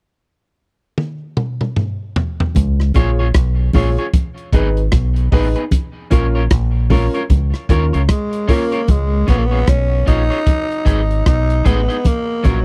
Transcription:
0.98 high tom
1.37 mid tom
1.61 mid tom
1.76 mid tom
2.16 floor tom
2.40 floor tom
2.55 fingered electric bass C#2, kick, closed hi-hat, low conga
2.80 cross-stick
2.94 fingered electric bass A#1, clean electric guitar C#4 F4 G#4 C#5, upright piano F4 G#4 C#5, kick, closed hi-hat, low conga
3.19 clean electric guitar C#4 F4 G#4 C#5
3.34 fingered electric bass B1, kick, cross-stick, closed hi-hat
3.73 fingered electric bass A#1, clean electric guitar C#4 F4 G#4 C#5, upright piano F4 G#4 C#5, kick, open hi-hat, high conga, low conga
3.98 clean electric guitar C#4 F4 G#4 C#5, closed hi-hat
4.13 kick, closed hi-hat, low conga
4.38 closed hi-hat
4.53 fingered electric bass G#1, clean electric guitar B3 D#4 G#4 B4, upright piano D#4 G#4 B4, kick, closed hi-hat
4.77 closed hi-hat
4.92 fingered electric bass B1, kick, cross-stick, closed hi-hat
5.16 closed hi-hat
5.31 fingered electric bass A1, clean electric guitar B3 D#4 G#4 B4, upright piano D#4 G#4 B4, kick, open hi-hat
5.56 clean electric guitar B3 D#4 G#4 B4, closed hi-hat
5.71 kick, closed hi-hat, low conga
6.10 fingered electric bass A#1, upright piano C#4 F4 A#4, clean electric guitar C#4 F4 A#4 C#5, kick, closed hi-hat, low conga
6.35 clean electric guitar C#4 F4 A#4 C#5
6.50 fingered electric bass A#1, kick, cross-stick, closed hi-hat
6.90 upright piano C#4 F4 A#4, clean electric guitar C#4 F4 A#4 C#5, kick, open hi-hat, high conga, low conga
7.14 clean electric guitar C#4 F4 A#4 C#5, closed hi-hat
7.30 fingered electric bass C#2, kick, closed hi-hat, low conga
7.54 cross-stick, closed hi-hat
7.69 fingered electric bass D#2, upright piano C#4 F4 A#4, clean electric guitar C#4 F4 A#4 C#5, kick, closed hi-hat
7.93 fingered electric bass C#2, clean electric guitar C#4 F4 A#4 C#5, closed hi-hat
8.09 tenor saxophone G#3, kick, cross-stick, closed hi-hat
8.33 closed hi-hat
8.48 tenor saxophone A#3, clean electric guitar C#4 F4 A#4 C#5, upright piano C#4 F4 A#4, kick, open hi-hat
8.72 clean electric guitar C#4 F4 A#4 C#5, closed hi-hat
8.88 fingered electric bass C#2, tenor saxophone G#3, kick, closed hi-hat, low conga
9.27 fingered electric bass A#1, tenor saxophone B3, clean electric guitar C#4 F4 G#4 C#5, kick, closed hi-hat, low conga
9.38 tenor saxophone A#3
9.46 tenor saxophone B3
9.51 clean electric guitar C#4 F4 G#4 C#5
9.67 fingered electric bass B1, tenor saxophone C#4, kick, cross-stick, closed hi-hat, high conga
10.06 fingered electric bass A#1, clean electric guitar C#4 F4 G#4 C#5, tenor saxophone D#4, kick, closed hi-hat
10.30 clean electric guitar C#4 F4 G#4 C#5, closed hi-hat
10.47 kick, closed hi-hat, low conga
10.71 closed hi-hat
10.85 fingered electric bass G#1, clean electric guitar D#4 G#4 B4 D#5, kick, closed hi-hat
11.11 closed hi-hat
11.26 fingered electric bass B1, tenor saxophone D#4, kick, cross-stick, closed hi-hat
11.50 closed hi-hat
11.64 fingered electric bass A1, tenor saxophone B3, clean electric guitar D#4 G#4 B4 D#5, kick, closed hi-hat, high conga
11.88 clean electric guitar D#4 G#4 B4 D#5, closed hi-hat
12.05 tenor saxophone A#3, kick, closed hi-hat, low conga
12.43 fingered electric bass A#1, tenor saxophone F#3, clean electric guitar C#4 F4 A#4 C#5, kick, closed hi-hat, low conga

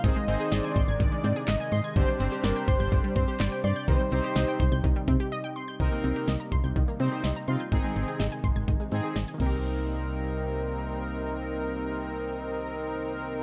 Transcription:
Already playing: analog synth pad C3 D#4
0.04 fm bass G#1, synth arpeggio sound D#3, analog synth pad D#3 G#3, analog polysynth C4 D#4 G#4 C5, analog synth lead D#5, kick, closed hi-hat
0.16 synth arpeggio sound G#3
0.28 fm bass G#1, analog polysynth C4 D#4 G#4 C5, synth arpeggio sound C4, closed hi-hat
0.40 synth arpeggio sound G#4, closed hi-hat
0.52 fm bass G#1, analog synth lead D5, synth arpeggio sound D#5, snare, closed hi-hat
0.64 synth arpeggio sound G#5
0.76 fm bass G#1, synth arpeggio sound C6, kick, closed hi-hat
0.88 fm bass G#1, synth arpeggio sound G#6, closed hi-hat
1.00 fm bass G#1, synth arpeggio sound D#3, analog synth lead D5, kick, closed hi-hat
1.12 synth arpeggio sound G#3
1.24 fm bass G#2, synth arpeggio sound C4, closed hi-hat
1.36 synth arpeggio sound G#4, closed hi-hat
1.48 fm bass G#1, analog synth lead D#5, synth arpeggio sound D#5, snare, clap, closed hi-hat
1.60 synth arpeggio sound G#5
1.72 fm bass G#2, synth arpeggio sound C6, open hi-hat
1.84 synth arpeggio sound G#6, closed hi-hat
1.96 fm bass G1, synth arpeggio sound D3, analog synth pad G3 D4 G4, analog polysynth C4 D4 G4 C5, analog synth lead C5, kick, closed hi-hat
2.08 synth arpeggio sound G3
2.20 fm bass G1, analog polysynth C4 D4 G4 C5, synth arpeggio sound C4, closed hi-hat
2.32 synth arpeggio sound G4, closed hi-hat
2.44 fm bass G1, analog synth lead A#4, synth arpeggio sound D5, snare, closed hi-hat
2.56 synth arpeggio sound G5
2.68 fm bass G1, analog synth lead C5, synth arpeggio sound C6, kick, closed hi-hat
2.80 fm bass G1, synth arpeggio sound G6, closed hi-hat
2.92 fm bass G1, synth arpeggio sound D3, kick, closed hi-hat
3.04 synth arpeggio sound G3
3.16 fm bass G2, synth arpeggio sound C4, analog synth lead C5, kick, closed hi-hat
3.28 synth arpeggio sound G4, closed hi-hat
3.40 fm bass G1, synth arpeggio sound D5, snare, clap, closed hi-hat
3.52 synth arpeggio sound G5
3.64 fm bass G2, analog synth lead D5, synth arpeggio sound C6, open hi-hat
3.76 synth arpeggio sound G6, closed hi-hat
3.88 fm bass C2, analog synth pad C3 G3 D#4, synth arpeggio sound D#3, analog polysynth C4 D#4 G4 C5, analog synth lead C5, kick, closed hi-hat
4.00 synth arpeggio sound G3
4.12 fm bass C2, synth arpeggio sound C4, analog polysynth C4 D#4 G4 C5, closed hi-hat
4.24 synth arpeggio sound G4, closed hi-hat
4.36 fm bass C2, synth arpeggio sound D#5, snare, closed hi-hat
4.48 synth arpeggio sound G5
4.60 fm bass C2, synth arpeggio sound C6, kick, open hi-hat
4.72 fm bass C2, synth arpeggio sound G6, closed hi-hat
4.84 fm bass C2, synth arpeggio sound D#3, kick, closed hi-hat
4.96 synth arpeggio sound G3
5.08 fm bass C3, synth arpeggio sound C4, kick, closed hi-hat
5.20 synth arpeggio sound G4, closed hi-hat
5.32 synth arpeggio sound D#5
5.44 synth arpeggio sound G5
5.56 synth arpeggio sound C6
5.68 synth arpeggio sound G6
5.80 fm bass C2, analog synth pad C3 G3 A#3 D#4, synth arpeggio sound D#3, analog polysynth C4 D#4 A#4, kick, closed hi-hat
5.92 synth arpeggio sound A#3, closed hi-hat
6.04 fm bass C2, synth arpeggio sound C4, closed hi-hat
6.16 synth arpeggio sound G4, closed hi-hat
6.28 fm bass C2, synth arpeggio sound D#5, snare, closed hi-hat
6.40 synth arpeggio sound A#5, closed hi-hat
6.52 fm bass C2, synth arpeggio sound C6, kick, closed hi-hat
6.64 fm bass C2, synth arpeggio sound G6, closed hi-hat
6.76 fm bass C2, synth arpeggio sound D#3, kick, closed hi-hat
6.88 synth arpeggio sound A#3, closed hi-hat
7.00 fm bass C3, synth arpeggio sound C4, analog polysynth C4 D#4 C5, closed hi-hat
7.12 synth arpeggio sound G4, closed hi-hat
7.24 fm bass C2, synth arpeggio sound D#5, snare, closed hi-hat
7.36 synth arpeggio sound A#5, closed hi-hat
7.48 fm bass C3, analog polysynth C4 D#4 F4, synth arpeggio sound C6, closed hi-hat
7.60 synth arpeggio sound G6, closed hi-hat
7.72 fm bass G#1, analog synth pad C3 D#3 G#3 D#4, synth arpeggio sound D#3, analog polysynth C4 D#4 G#4, kick, closed hi-hat
7.84 synth arpeggio sound G#3, closed hi-hat
7.96 fm bass G#1, synth arpeggio sound C4, closed hi-hat
8.08 synth arpeggio sound G#4, closed hi-hat
8.20 fm bass G#1, synth arpeggio sound D#5, snare, closed hi-hat
8.32 synth arpeggio sound G#5, closed hi-hat
8.44 fm bass G#1, synth arpeggio sound C6, kick, closed hi-hat
8.56 fm bass G#1, synth arpeggio sound G#6, closed hi-hat
8.68 fm bass G#1, synth arpeggio sound D#3, kick, closed hi-hat
8.80 synth arpeggio sound G#3, closed hi-hat
8.92 fm bass G#2, synth arpeggio sound C4, analog polysynth C4 D#4 G#4, closed hi-hat
9.04 synth arpeggio sound G#4, closed hi-hat
9.16 fm bass G#1, synth arpeggio sound D#5, snare, closed hi-hat
9.28 synth arpeggio sound G#5, closed hi-hat
9.34 synth arpeggio sound D#3
9.38 fm bass C2, analog synth pad C3 G3 A#3 D#4, synth arpeggio sound A#3, analog polysynth C4 D#4 A#4, kick, crash
9.42 synth arpeggio sound C4
9.46 synth arpeggio sound G4

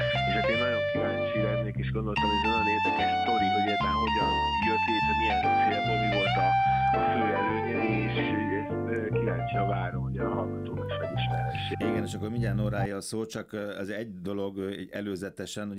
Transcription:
0.01 electric slide guitar D5
0.13 fingered electric bass C2, electric slide guitar F5
0.44 electric slide guitar D5
0.54 fingered electric bass G1
0.95 fingered electric bass G1, upright piano A3 B3 D4 F4 G4
1.36 fingered electric bass B1
1.76 fingered electric bass C2
2.17 fingered electric bass D2, electric slide guitar A#5
2.45 electric slide guitar A5
2.57 fingered electric bass F#2
2.85 upright piano A3 C4 D4 E4 F#4
2.98 fingered electric bass F#2, electric slide guitar F#5
3.26 electric slide guitar F#5
3.39 fingered electric bass G2
3.68 electric slide guitar F5
3.80 fingered electric bass D2, electric slide guitar C6
4.08 electric slide guitar A#5
4.20 fingered electric bass D2, upright piano A3 C4 D4 E4 F#4
4.61 fingered electric bass F#2, electric slide guitar A5
4.88 electric slide guitar A5
5.02 fingered electric bass D2
5.30 electric slide guitar F#5
5.42 fingered electric bass G1, upright piano A3 B3 D4 F4 G4, electric slide guitar G5
5.72 electric slide guitar F5
5.84 fingered electric bass B1
6.12 electric slide guitar D5
6.25 fingered electric bass B1, electric slide guitar G5
6.66 fingered electric bass C2
6.93 upright piano A3 B3 D4 F4 A4, clean electric guitar E5
7.07 fingered electric bass G1
7.21 clean electric guitar D5
7.36 clean electric guitar B4
7.48 fingered electric bass G1, clean electric guitar A4
7.63 clean electric guitar G4
7.74 upright piano A3 B3 D4 F4 G4, clean electric guitar E4
7.88 fingered electric bass B1, clean electric guitar D4
8.05 clean electric guitar B3
8.14 upright piano A3 B3 D4 F4 A4
8.19 clean electric guitar D4
8.29 fingered electric bass G1
8.69 fingered electric bass G1, upright piano A3 B3 D4 F4
9.10 fingered electric bass B1, upright piano A#4
9.27 upright piano D5
9.39 upright piano F5
9.51 fingered electric bass B1, upright piano F5
9.93 fingered electric bass C2
10.19 upright piano A3 B3 D4 F4
10.33 fingered electric bass G1
10.73 fingered electric bass G1
10.77 upright piano B4
10.91 upright piano D5
11.03 upright piano E5
11.14 fingered electric bass B1, upright piano G5
11.27 upright piano F#5 G5
11.53 fingered electric bass G1
11.81 upright piano A3 B3 D4 F4
11.95 fingered electric bass G1
12.37 fingered electric bass B1
12.77 fingered electric bass B1, upright piano G5

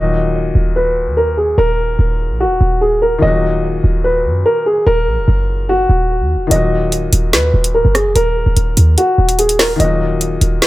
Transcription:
Already playing: 808-style bass D#1, felt piano A#2 D#3 F#3, grand piano D#5
0.00 felt piano F#4
0.55 808-style bass D#1
0.76 grand piano B4
1.07 808-style bass D#2
1.17 grand piano A#4
1.37 grand piano G#4
1.58 808-style bass D#1, grand piano A#4
1.99 808-style bass D#1
2.30 808-style bass A#1
2.40 grand piano F#4
2.45 808-style bass D#1
2.61 808-style bass D#1
2.81 grand piano G#4
3.02 grand piano A#4
3.18 808-style bass D#1, felt piano D#3 F#3, grand piano D#5
3.24 felt piano A#2 F#4
3.84 808-style bass D#1
4.04 grand piano B4
4.25 808-style bass F#2
4.46 grand piano A#4
4.66 grand piano G#4
4.87 808-style bass D#1, grand piano A#4
5.07 808-style bass A#1
5.18 808-style bass D#1
5.28 808-style bass F#1
5.69 grand piano F#4
5.89 808-style bass D#1
6.20 808-style bass D#2
6.36 808-style bass D#1
6.47 felt piano D#3 F#3
6.51 808-style bass D#1, felt piano A#2, grand piano D#5, closed hi-hat
6.56 felt piano F#4
6.92 closed hi-hat
7.13 808-style bass D#1, closed hi-hat
7.33 808-style bass D#2, grand piano B4, snare, closed hi-hat
7.54 808-style bass D#1
7.64 closed hi-hat
7.74 808-style bass C#1, grand piano A#4
7.85 808-style bass F#1
7.95 grand piano G#4, cross-stick, closed hi-hat
8.05 808-style bass F1
8.15 808-style bass D#1, grand piano A#4, closed hi-hat
8.46 808-style bass D#1
8.57 808-style bass D#1, closed hi-hat
8.77 808-style bass D#2, closed hi-hat
8.98 grand piano F#4, closed hi-hat
9.18 808-style bass D#1
9.29 closed hi-hat
9.39 grand piano G#4, closed hi-hat
9.49 closed hi-hat
9.59 grand piano A#4, cross-stick, snare, open hi-hat
9.76 808-style bass D#1, felt piano D#3 F#3, grand piano D#5, closed hi-hat
9.82 felt piano A#2 F#4
10.21 closed hi-hat
10.41 808-style bass D#1, closed hi-hat
10.62 grand piano B4, snare, closed hi-hat

